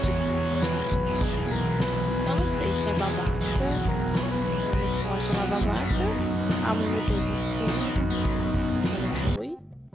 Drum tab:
HH |o---o---o---o---|o---o---o---o---|o---o---o---o---|o---o---o---o---|
SD |----o-------o--o|----o-------o---|----o-------o---|----o-------o-o-|
FT |----------------|----------------|----------------|---------------o|
BD |o-----o-o-------|o-----o-o-o-----|o-----o-o-------|o-----o-o-o-----|